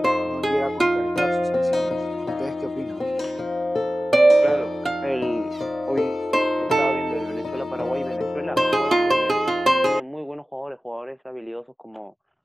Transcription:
Already playing: steel-string acoustic guitar F3 D#4 A4
0.04 steel-string acoustic guitar F2, resonator guitar played with a steel bar C5
0.43 resonator guitar played with a steel bar G#4
0.80 steel-string acoustic guitar D#4, resonator guitar played with a steel bar F4
1.16 steel-string acoustic guitar F3, resonator guitar played with a steel bar F4
1.54 steel-string acoustic guitar C4
1.73 steel-string acoustic guitar D#4
1.91 steel-string acoustic guitar D#4
2.27 steel-string acoustic guitar F2 D#4
3.00 steel-string acoustic guitar C4
3.19 steel-string acoustic guitar D#4
3.39 steel-string acoustic guitar F3
3.75 steel-string acoustic guitar A4
4.13 steel-string acoustic guitar C4, resonator guitar played with a steel bar D5
4.30 steel-string acoustic guitar D#4
4.48 steel-string acoustic guitar F2 A4
4.85 resonator guitar played with a steel bar F5
5.22 steel-string acoustic guitar D#4
5.58 steel-string acoustic guitar F3, resonator guitar played with a steel bar D5
5.97 steel-string acoustic guitar A4
6.33 steel-string acoustic guitar D#4, resonator guitar played with a steel bar C5
6.70 steel-string acoustic guitar F2 D#4, resonator guitar played with a steel bar A4
7.45 steel-string acoustic guitar D#4
7.79 steel-string acoustic guitar F3
8.21 steel-string acoustic guitar A4
8.56 steel-string acoustic guitar D#4, resonator guitar played with a steel bar C5
8.73 resonator guitar played with a steel bar G#4
8.91 steel-string acoustic guitar F2 D#4, resonator guitar played with a steel bar F4
9.10 resonator guitar played with a steel bar C5
9.30 resonator guitar played with a steel bar G#4
9.47 resonator guitar played with a steel bar F4
9.66 steel-string acoustic guitar C4, resonator guitar played with a steel bar C5
9.84 steel-string acoustic guitar D#4, resonator guitar played with a steel bar G#4

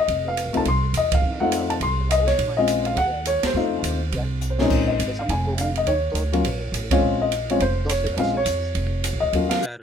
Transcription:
0.00 grand piano D#5
0.08 upright bass F1, kick, ride
0.28 grand piano F5
0.37 hi-hat pedal, ride
0.46 upright bass A1
0.53 upright bass C2, grand piano A3 C4 D#4 F4, ride
0.57 grand piano A5
0.65 upright bass C2, grand piano C6, kick, ride
0.93 upright bass E2, hi-hat pedal, ride
0.97 grand piano D#5
1.12 grand piano F5, kick, ride
1.22 upright bass F2
1.40 grand piano A3 C4 D#4 F4 F#5
1.52 hi-hat pedal, ride
1.70 grand piano A5, ride
1.80 upright bass C2, grand piano C6, kick, ride
2.11 grand piano D#5, hi-hat pedal, ride
2.27 grand piano C#5, snare, ride
2.38 upright bass A#1, kick, ride
2.57 grand piano G#3 C4 C#4 F4 D#5
2.68 hi-hat pedal, ride
2.85 grand piano F5, ride
2.96 upright bass D#2, grand piano F#5, kick, ride
3.25 grand piano C#5, hi-hat pedal, ride
3.43 grand piano C5, muted upright bass stroke, snare, ride
3.54 upright bass F2, grand piano A3 C4 D#4 F4
3.83 upright bass D#2, hi-hat pedal, ride
4.12 upright bass C2, kick, ride
4.41 hi-hat pedal
4.50 grand piano C5
4.58 grand piano A#2 G#3 C4 C#4 D#4 C#5, snare
4.70 upright bass A#1, kick, crash
4.88 grand piano D#5
4.99 upright bass G#1, hi-hat pedal, ride
5.19 grand piano F5
5.29 upright bass F1, grand piano G#5, kick, ride
5.58 grand piano F5, hi-hat pedal, ride
5.76 grand piano D#5, ride
5.86 upright bass D#2, grand piano C#5, kick, ride
6.14 upright bass D2, hi-hat pedal, ride
6.33 grand piano F#3 A#3 C#4 F4, ride
6.44 upright bass A#1, kick, ride
6.72 upright bass A1, hi-hat pedal, ride
6.91 grand piano G#3 C4 C#4 F4 C#5, kick, ride
7.01 upright bass A#1
7.21 grand piano D#5
7.32 hi-hat pedal, ride
7.50 grand piano G#3 C4 C#4 F4 C#5, ride
7.60 upright bass F1, grand piano C5, kick, ride
7.89 grand piano C#5, hi-hat pedal, ride
8.05 upright bass F2, ride
8.17 upright bass A#1, grand piano G#3 C4 C#4 F4 F5, kick, ride
8.37 grand piano C#5
8.46 upright bass F2, hi-hat pedal, ride
8.75 upright bass F1, kick, ride
9.04 hi-hat pedal, ride
9.13 upright bass A#1
9.20 upright bass D2, grand piano D#5
9.33 upright bass D#2, grand piano F#3 A#3 C#4 F4, kick, ride
9.49 grand piano F5, snare, ride
9.62 hi-hat pedal

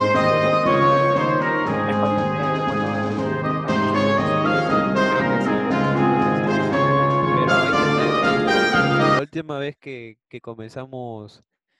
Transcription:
Already playing: trombone section G#3, woodwind section D#4 C5, trumpet section C5, piccolo C6
0.02 snare
0.14 tuba D#2, trombone section C4, woodwind section D#4 C5, trumpet section D#5, piccolo D#6, concert bass drum, snare
0.40 french horn section G#3 C4 D#4, snare
0.53 snare
0.63 tuba C#2, woodwind section F4 A#4, trombone section F4, trumpet section C#5, piccolo C#6, concert bass drum, snare
0.89 french horn section F3 A#3 F4, woodwind section C5
1.14 tuba D#2, trombone section D#4, woodwind section G4 C#5, trumpet section C5, piccolo C6, concert bass drum, snare
1.40 french horn section G3 C#4 D#4, trumpet section A#4, piccolo A#5, snare
1.65 tuba G#2, trombone section C4, woodwind section G#4 C5, trumpet section G#4, piccolo G#5, concert bass drum, snare
1.91 french horn section G#3 C4 D#4, snare
2.04 snare
2.16 tuba D#2, concert bass drum, snare
2.41 french horn section G#3 C4 D#4, snare
2.54 snare
2.67 tuba G#2, concert bass drum, snare
2.91 french horn section G#3 C4 D#4
3.18 tuba D#2, euphonium C3, woodwind section D#4, trumpet section C5, piccolo C6, concert bass drum, snare
3.42 euphonium D#3, french horn section G#3 C4 D#4, woodwind section G4, trumpet section D#5, piccolo D#6
3.67 tuba G#2, euphonium C3, trombone section G#3 D#4, woodwind section D#4, trumpet section C5, piccolo C6, concert bass drum, snare, crash
3.82 snare
3.92 euphonium C#3, french horn section G#3 C4 D#4, woodwind section F4, trumpet section C#5, piccolo C#6, snare
4.18 tuba D#2, euphonium D#3, woodwind section G#4, trumpet section D#5, piccolo D#6, concert bass drum, snare
4.43 euphonium F3, french horn section G#3 C4 D#4, woodwind section G#4, trumpet section F5, piccolo F6, snare
4.56 snare
4.69 tuba C2, euphonium D#3, woodwind section G#4, trumpet section D#5, piccolo D#6, concert bass drum, snare
4.94 euphonium C3, french horn section G#3 C4 D#4, woodwind section D#4, trumpet section C5, piccolo C6
5.07 snare
5.19 tuba C2, euphonium A#2, woodwind section C#4, trumpet section A#4, piccolo A#5, concert bass drum
5.44 euphonium G#2, french horn section G#3 C4 D#4, woodwind section C4, trumpet section G#4, piccolo G#5, snare
5.70 tuba C#2, euphonium F2, trombone section G#3 F4, woodwind section G#3, trumpet section F4, piccolo F5, concert bass drum, snare
5.83 snare
5.95 euphonium G#2, french horn section G#3 F4, woodwind section C4, trumpet section G#4, piccolo G#5, snare
6.21 tuba G#1, concert bass drum, snare
6.46 euphonium C3, french horn section G#3 F4, woodwind section D#4, trumpet section C5, piccolo C6, snare
6.59 snare
6.71 tuba C#2, euphonium C#3, woodwind section F4, trumpet section C#5, piccolo C#6, concert bass drum, snare
6.97 french horn section G#3 F4
7.09 snare
7.22 tuba G#1, euphonium C#3, woodwind section F4, trumpet section C#5, piccolo C#6, concert bass drum
7.47 euphonium F3, french horn section G#3 F4, woodwind section G#4, trumpet section F5, piccolo F6, snare
7.72 tuba D2, euphonium D3, trombone section G#3 F4, woodwind section F4, trumpet section D5, piccolo D6, concert bass drum, snare, crash
7.86 snare
7.98 euphonium D#3, french horn section G#3 A#3 F4, woodwind section G4, trumpet section D#5, piccolo D#6, snare
8.23 tuba D2, euphonium F3, woodwind section G#4, trumpet section F5, piccolo F6, concert bass drum, snare
8.47 euphonium G3, french horn section G#3 A#3 F4, woodwind section A#4, trumpet section G5, piccolo G6, snare
8.61 snare
8.72 tuba C#2, euphonium F3, trombone section G3 D#4, woodwind section G#4, trumpet section F5, piccolo F6, concert bass drum, snare
8.99 euphonium D#3, french horn section G3 A#3 D#4, woodwind section G4, trumpet section D#5, piccolo D#6
9.12 snare

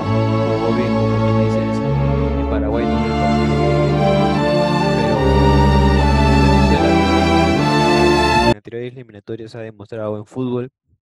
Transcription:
0.01 double bass section A1, cello section A2, viola section A3 E4, violin section C#4 A4 C#5
0.96 viola section C#4
1.40 viola section A3
1.84 double bass section C#2, cello section C#3, viola section A#3
2.32 viola section A3
2.72 double bass section D2, cello section D3, viola section A3 D4, violin section F4 A4 F5
3.15 violin section F4
3.56 viola section G3 F4, violin section D5
3.97 viola section E4, violin section G5
4.36 viola section F3 D4, violin section F4 A5
4.78 violin section G4
5.17 double bass section C#2, cello section C#3, viola section G3, violin section A#4 A#5
5.97 viola section A3, violin section E5 A5
6.38 viola section G3
6.77 double bass section E2, cello section E3, viola section G3 C#4, violin section E4 E5 G5
7.19 violin section E4
7.57 double bass section D2, cello section D3, viola section F3 D4, violin section F4 A5
8.01 viola section F4
8.41 double bass section A#1, cello section A#2, viola section F3, violin section D4 D5

